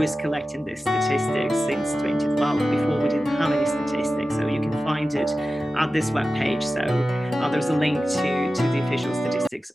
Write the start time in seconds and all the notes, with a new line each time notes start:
Already playing: D2
0.86 A2 F#4
1.28 D3
1.50 E4
1.71 D2 D4
1.94 A3
2.37 D4
2.57 A2 B3
3.00 D3
3.25 C#4
3.43 D2 D4
3.66 A3
4.30 A2
4.72 D3
5.15 D2
5.38 F#4
5.60 F#4
6.00 A2
6.24 F#4
6.45 D3
6.88 B2 B3
7.09 F#3
7.32 C#4
7.52 B3
7.72 F#2
7.95 B3
8.14 F#3 F#4
8.58 B2 E4
9.03 D4
9.25 B3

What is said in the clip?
is collecting these statistics since 2012. Before we didn't have any statistics, so you can find it at this web page. So uh, there's a link to to the official statistics